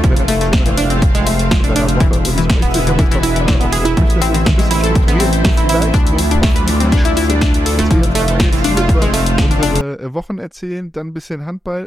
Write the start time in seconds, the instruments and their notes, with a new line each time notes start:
Already playing: analog synth pad F4
0.04 analog synth bass F1, synth arpeggio sound F3, analog synth pad A3 C4 C5 F5, kick, closed hi-hat
0.16 closed hi-hat
0.28 synth arpeggio sound A3, open hi-hat
0.41 synth arpeggio sound A3, closed hi-hat
0.53 kick, snare, closed hi-hat
0.66 synth arpeggio sound E3, closed hi-hat
0.78 synth arpeggio sound D4, open hi-hat
0.90 synth arpeggio sound C4, closed hi-hat
1.02 kick, closed hi-hat
1.15 synth arpeggio sound G#3, closed hi-hat
1.27 synth arpeggio sound A3, open hi-hat
1.39 closed hi-hat
1.51 synth arpeggio sound F3, kick, snare, closed hi-hat
1.64 synth arpeggio sound D4, closed hi-hat
1.76 synth arpeggio sound D4, open hi-hat
1.89 closed hi-hat
2.00 analog synth bass E1, synth arpeggio sound E3, analog synth pad G#3 B3 E4 B4 E5, kick, closed hi-hat
2.13 closed hi-hat
2.25 open hi-hat
2.38 synth arpeggio sound E3, closed hi-hat
2.50 synth arpeggio sound B2, kick, snare, closed hi-hat
2.62 synth arpeggio sound B3, closed hi-hat
2.74 open hi-hat
2.87 synth arpeggio sound D3, closed hi-hat
2.99 synth arpeggio sound E3, kick, closed hi-hat
3.11 synth arpeggio sound E3, closed hi-hat
3.23 synth arpeggio sound E4, open hi-hat
3.36 synth arpeggio sound E3, closed hi-hat
3.48 synth arpeggio sound E3, kick, snare, closed hi-hat
3.60 synth arpeggio sound B3, closed hi-hat
3.72 synth arpeggio sound G#4, open hi-hat
3.85 synth arpeggio sound E4, closed hi-hat
3.97 analog synth bass A1, synth arpeggio sound A3, analog synth pad A3 C4 C5, kick, closed hi-hat
4.10 closed hi-hat
4.21 synth arpeggio sound C4, open hi-hat
4.34 synth arpeggio sound C4, closed hi-hat
4.46 kick, snare, closed hi-hat
4.59 synth arpeggio sound G#3, closed hi-hat
4.71 synth arpeggio sound E4, open hi-hat
4.84 synth arpeggio sound A4, closed hi-hat
4.95 kick, closed hi-hat
5.08 synth arpeggio sound B3, closed hi-hat
5.20 synth arpeggio sound C4, open hi-hat
5.33 closed hi-hat
5.45 synth arpeggio sound A3, kick, snare, closed hi-hat
5.57 synth arpeggio sound E4, closed hi-hat
5.69 synth arpeggio sound E4, open hi-hat
5.82 closed hi-hat
5.94 analog synth bass D2, analog synth pad A3 D4 F4 D5, synth arpeggio sound D4, kick, closed hi-hat
6.07 closed hi-hat
6.18 open hi-hat
6.31 synth arpeggio sound D4, closed hi-hat
6.43 synth arpeggio sound A3, kick, snare, closed hi-hat
6.56 synth arpeggio sound B4, closed hi-hat
6.68 open hi-hat
6.80 synth arpeggio sound C4, closed hi-hat
6.92 synth arpeggio sound D4, kick, closed hi-hat
7.05 synth arpeggio sound E4, closed hi-hat
7.17 synth arpeggio sound E4, open hi-hat
7.29 synth arpeggio sound D4, closed hi-hat
7.41 synth arpeggio sound D4, kick, snare, closed hi-hat
7.54 closed hi-hat
7.66 synth arpeggio sound A4, open hi-hat
7.79 synth arpeggio sound A3, closed hi-hat
7.91 analog synth bass F1, synth arpeggio sound F3, analog synth pad A3 C4 F4 C5 F5, kick, closed hi-hat
8.03 closed hi-hat
8.15 synth arpeggio sound A3, open hi-hat
8.28 synth arpeggio sound A3, closed hi-hat
8.40 kick, snare, closed hi-hat
8.53 synth arpeggio sound E3, closed hi-hat
8.64 synth arpeggio sound D4, open hi-hat
8.77 synth arpeggio sound F4, closed hi-hat
8.89 kick, closed hi-hat
9.02 synth arpeggio sound G#3, closed hi-hat
9.14 synth arpeggio sound A3, open hi-hat
9.26 closed hi-hat
9.38 synth arpeggio sound F3, kick, snare, closed hi-hat
9.51 synth arpeggio sound D4, closed hi-hat
9.63 synth arpeggio sound D4, open hi-hat
9.76 closed hi-hat